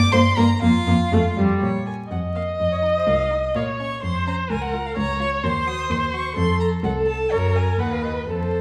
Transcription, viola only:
0.13 0.21 A#3 medium
0.37 0.45 A#3 medium
0.62 0.70 A#3 medium
0.87 0.95 A#3 medium
1.13 1.21 A3 medium
1.38 1.62 G3 medium
2.12 3.57 D#5 medium
3.56 4.03 C#5 soft
4.03 4.52 C5 medium
4.50 4.97 A#4 soft
4.97 5.45 C#5 medium
5.44 6.36 C5 medium
6.37 6.83 A4 medium
6.84 7.33 A4 medium
7.32 7.81 A#4 medium
7.79 8.29 B4 soft
8.30 8.60 A4 soft

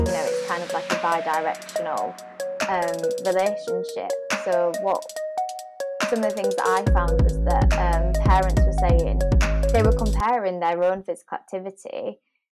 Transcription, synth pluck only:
0.06 0.22 C#5 loud
0.27 0.67 B4 medium
0.70 0.86 C#5 medium
0.91 1.07 D#5 medium
1.12 1.28 E5 medium
1.33 1.73 D#5 medium
1.76 1.92 D#5 loud
1.97 2.37 F#5 medium
2.40 2.56 C#5 medium
2.61 2.77 D#5 medium
2.82 2.98 C#5 medium
3.03 3.44 B4 medium
3.46 3.62 D#5 loud
3.67 4.08 A#4 medium
4.10 4.26 C#5 medium
4.31 4.47 D#5 medium
4.53 4.69 E5 medium
4.74 5.14 D#5 medium
5.16 5.32 D#5 medium
5.37 5.78 F#5 medium
5.80 5.96 C#5 medium
6.01 6.17 D#5 medium
6.23 6.39 C#5 medium
6.44 6.60 B4 medium
6.65 6.81 A#4 medium
6.86 7.03 C#5 loud
7.08 7.48 B4 medium
7.51 7.67 C#5 medium
7.72 7.88 D#5 medium
7.93 8.09 E5 medium
8.15 8.54 D#5 medium
8.57 8.73 D#5 loud
8.78 9.18 F#5 medium
9.21 9.37 C#5 medium
9.42 9.58 D#5 medium
9.63 9.79 C#5 medium
9.85 10.21 B4 medium

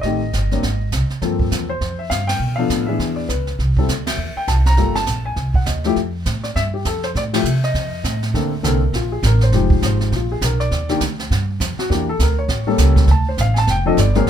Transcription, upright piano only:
0.01 0.20 D#3 medium
0.01 0.20 A3 soft
0.01 0.20 C4 soft
0.01 1.05 D#5 medium
0.05 0.20 G4 medium
0.52 0.62 F#3 medium
0.52 0.62 A#3 soft
0.52 0.62 C4 medium
0.52 0.62 D4 medium
1.22 1.65 F3 medium
1.22 1.65 A#3 soft
1.22 1.66 C4 medium
1.22 1.66 A4 medium
1.69 2.00 C5 medium
1.99 2.09 E5 medium
2.10 2.28 F5 medium
2.27 2.55 G5 medium
2.56 2.86 F3 medium
2.56 2.86 B3 medium
2.56 2.86 D4 medium
2.56 2.86 A4 medium
2.56 2.84 F5 medium
2.86 3.27 E3 medium
2.86 3.27 B3 soft
2.86 3.27 D4 medium
2.86 3.27 G#4 medium
2.86 3.17 E5 medium
3.16 3.27 D5 medium
3.29 3.51 B4 medium
3.78 3.88 G3 medium
3.78 3.88 C4 medium
3.78 3.88 E4 medium
3.78 3.88 A4 medium
4.06 4.37 E5 medium
4.37 4.47 G5 medium
4.48 4.53 A5 medium
4.67 4.94 A#5 loud
4.78 4.94 G3 medium
4.78 4.93 A#3 soft
4.78 4.94 F4 soft
4.78 4.94 A4 medium
4.96 5.26 A5 loud
5.26 5.53 G#5 medium
5.55 5.66 F#5 medium
5.67 5.88 D#5 medium
5.85 5.95 F3 medium
5.85 5.95 A3 medium
5.85 5.96 E4 medium
5.85 5.96 G4 medium
6.44 6.49 D5 medium
6.56 6.61 E5 loud
6.74 6.86 G4 medium
6.86 7.04 A4 medium
7.04 7.09 C5 medium
7.17 7.22 D5 medium
7.33 7.43 F3 medium
7.33 7.44 A3 medium
7.33 7.44 E4 medium
7.33 7.44 G4 medium
7.33 7.64 E5 medium
7.64 8.19 D#5 medium
8.34 8.50 D3 medium
8.34 8.50 A#3 medium
8.34 8.50 C4 medium
8.34 8.50 A4 medium
8.63 8.80 D3 medium
8.63 8.79 A#3 medium
8.63 8.80 C4 medium
8.63 8.80 A4 medium
8.67 8.93 A#4 medium
8.95 9.12 F4 soft
9.12 9.23 G#4 medium
9.26 9.42 A#4 medium
9.43 9.81 C5 medium
9.53 10.12 F3 medium
9.53 10.12 G#3 soft
9.53 10.12 D#4 soft
9.53 10.13 G4 medium
9.85 10.12 C5 medium
10.16 10.31 F4 soft
10.32 10.42 G#4 medium
10.44 10.60 A#4 medium
10.60 10.98 D5 medium
10.89 11.00 D#3 medium
10.89 11.00 A#3 medium
10.89 11.00 D4 medium
10.89 11.00 G4 medium
11.79 11.90 F#4 medium
11.90 12.06 E3 medium
11.90 12.06 A#3 medium
11.90 12.06 D4 soft
11.90 12.06 G4 medium
12.09 12.20 A4 medium
12.22 12.38 A#4 medium
12.39 12.66 C#5 medium
12.67 13.06 G3 medium
12.67 13.06 A#3 medium
12.67 13.06 C#4 medium
12.67 13.06 A4 medium
13.11 13.27 A5 medium
13.29 13.39 C5 medium
13.41 13.57 F5 medium
13.58 13.68 A5 medium
13.70 13.86 G5 medium
13.86 13.96 F3 medium
13.86 13.96 C4 medium
13.86 13.96 D4 medium
13.86 13.96 A4 medium
13.86 13.98 D#5 medium
14.00 14.16 D5 medium
14.15 14.26 F#3 medium
14.15 14.26 A#3 medium
14.15 14.26 C4 medium
14.15 14.26 G#4 medium
14.15 14.29 A#4 medium

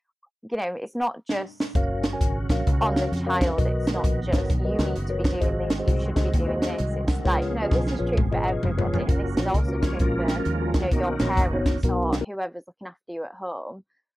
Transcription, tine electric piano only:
1.75 2.05 F#4 medium
1.75 2.05 A#4 medium
1.75 2.05 C#5 medium
1.75 2.05 F5 medium
2.13 2.36 F#4 medium
2.13 2.37 A#4 medium
2.13 2.37 C#5 medium
2.13 2.37 G#5 medium
2.51 2.69 F#4 medium
2.51 2.69 A#4 medium
2.51 2.69 C#5 medium
2.51 2.68 F5 medium
2.81 3.10 F#4 medium
2.81 3.11 A#4 medium
2.81 3.10 C#5 medium
2.81 3.11 F5 medium
3.26 3.50 F#4 medium
3.26 3.50 A#4 medium
3.26 3.50 C#5 medium
3.26 3.50 F5 medium
3.58 4.29 B2 medium
3.58 3.87 F#4 medium
3.58 3.87 A#4 medium
3.58 3.88 B4 medium
3.58 3.88 D#5 medium
3.94 4.19 F#4 medium
3.94 4.19 A#4 medium
3.94 4.19 B4 medium
3.94 4.19 D#5 medium
4.33 4.51 F#4 medium
4.33 4.51 A#4 medium
4.33 4.51 B4 medium
4.33 4.51 C#5 medium
4.65 4.94 F#4 medium
4.65 4.94 A#4 medium
4.65 4.94 B4 medium
4.65 4.94 D#5 medium
5.09 5.34 F#4 medium
5.09 5.33 A#4 medium
5.09 5.34 B4 medium
5.09 5.34 C#5 medium
5.41 6.12 G#2 medium
5.41 5.71 F#4 medium
5.41 5.71 G#4 medium
5.41 5.71 C5 medium
5.41 5.71 D#5 medium
5.79 6.03 F#4 medium
5.79 6.03 G#4 medium
5.79 6.03 C5 medium
5.79 6.03 D#5 medium
6.16 6.34 F#4 medium
6.16 6.34 G#4 medium
6.16 6.34 C5 medium
6.16 6.34 D#5 medium
6.46 6.76 F#4 medium
6.46 6.76 G#4 medium
6.46 6.77 C5 medium
6.46 6.77 D#5 medium
6.78 7.06 F#4 soft
6.78 7.06 D#5 medium
7.07 7.52 A#4 soft
7.07 7.51 F#5 medium
7.25 7.96 C#3 medium
7.25 7.54 F4 medium
7.25 7.54 G#4 medium
7.25 7.54 B4 medium
7.25 7.54 C#5 medium
7.62 7.86 F4 medium
7.62 7.86 G#4 medium
7.62 7.86 B4 medium
7.62 7.86 D#5 medium
7.99 8.17 F4 medium
7.99 8.17 G#4 medium
7.99 8.17 B4 medium
7.99 8.17 C#5 medium
8.31 8.60 F4 medium
8.31 8.61 G#4 medium
8.31 8.61 B4 medium
8.31 8.61 D#5 medium
8.77 9.01 F4 medium
8.77 9.01 G#4 medium
8.77 9.01 B4 medium
8.77 9.01 C#5 medium
9.07 9.28 C#4 medium
9.07 9.28 F4 medium
9.07 9.27 F#4 medium
9.07 9.28 A#4 medium
9.37 9.55 C#4 medium
9.37 9.55 F4 medium
9.37 9.55 F#4 medium
9.37 9.55 C#5 medium
9.68 9.92 C#4 medium
9.68 9.92 F4 medium
9.68 9.92 F#4 medium
9.68 9.92 A#4 medium
10.01 10.29 C#4 medium
10.01 10.30 F4 medium
10.01 10.30 F#4 medium
10.01 10.30 A#4 medium
10.38 10.52 C#4 medium
10.38 10.51 F4 medium
10.38 10.52 F#4 medium
10.38 10.52 A#4 medium
10.61 10.84 C#4 medium
10.61 10.84 F4 medium
10.61 10.84 F#4 medium
10.61 10.84 A#4 medium
10.92 11.63 B2 medium
10.92 11.12 B3 medium
10.92 11.12 D#4 medium
10.92 11.12 F#4 medium
10.92 11.12 A#4 medium
11.21 11.38 B3 medium
11.21 11.39 D#4 medium
11.21 11.38 F#4 medium
11.21 11.39 C#5 medium
11.53 11.76 B3 medium
11.53 11.76 D#4 medium
11.53 11.76 F#4 medium
11.53 11.76 C#5 loud
11.84 12.13 B3 medium
11.84 12.13 D#4 medium
11.84 12.13 F#4 medium
11.84 12.13 A#4 loud
12.21 12.25 B3 medium
12.21 12.25 D#4 medium
12.21 12.25 F#4 medium
12.21 12.25 A#4 loud

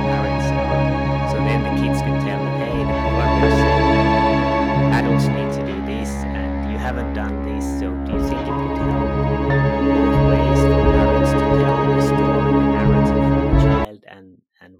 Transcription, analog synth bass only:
0.05 0.25 C#3 medium
0.38 0.59 C#3 soft
0.71 0.92 C#3 soft
1.05 1.25 C#3 medium
1.39 1.59 C#3 medium
1.72 1.92 C#4 soft
2.06 2.27 C#3 medium
2.40 2.60 C#3 medium
2.73 2.93 C#3 medium
3.06 3.27 C#3 medium
3.41 3.61 C#3 medium
3.75 3.95 C#3 medium
4.09 4.29 C#3 medium
4.42 4.63 C#4 medium
4.76 4.96 C#3 medium
5.10 5.30 C#3 medium
8.14 8.34 C#3 medium
8.47 8.68 C#3 soft
8.81 9.01 C#3 soft
9.14 9.35 C#3 medium
9.48 9.68 C#3 medium
9.81 10.01 C#4 medium
10.15 10.35 C#3 medium
10.50 10.70 C#3 medium
10.83 11.03 C#3 medium
11.16 11.37 C#3 medium
11.50 11.70 C#3 medium
11.84 12.04 C#3 medium
12.17 12.38 C#3 medium
12.51 12.71 C#4 medium
12.85 13.05 C#3 medium
13.19 13.39 C#3 medium
13.53 13.73 C#3 medium

